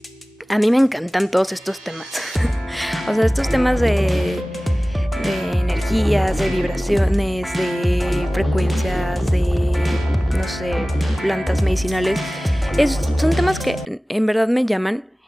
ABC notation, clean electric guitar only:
X:1
M:4/4
L:1/16
Q:"Swing 16ths" 1/4=104
K:Dm
V:1 name="Clean electric guitar"
z16 | [CEFA]3 [CEFA]4 [CEFA]2 z6 z | z3 [CEFA]4 [CEF=B] [CEFA]4 [CEFB] z3 | z3 [CEFA]4 [CEFA]2 z6 z |
z3 [CEFA]4 [CEF=B] [CEFA]2 [CEFG] z2 [CEFA] [CEFG]2 | z3 [CEFA]4 [CEFA]2 z6 z |]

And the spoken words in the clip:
A mí me encantan todos estos temas. o sea, estos temas de, de energías, de vibraciones, de frecuencias, de, no sé, plantas medicinales, es, son temas que en verdad me llaman,